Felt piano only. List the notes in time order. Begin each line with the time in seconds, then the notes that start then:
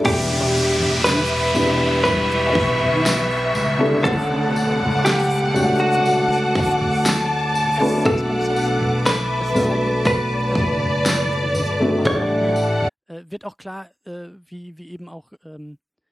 0.04 E3 B3 D4 E4 F#4 B4
0.11 G4
1.54 B3 D4 E4 G4 B4
3.79 B3 D4 E4 G4 A4
4.03 A3 C#4 D4 A4 F#5
5.54 A3 C#4 D4 F#4 A4
7.80 A3 C#4 D4 F#4 B4
8.05 B2 A3 B3 D4 F#4 A4
9.54 A3 B3 D4 F#4 B4
11.80 A3 B3 D4 F#4 A4
12.05 A2 A3 D4 E4 G4 A4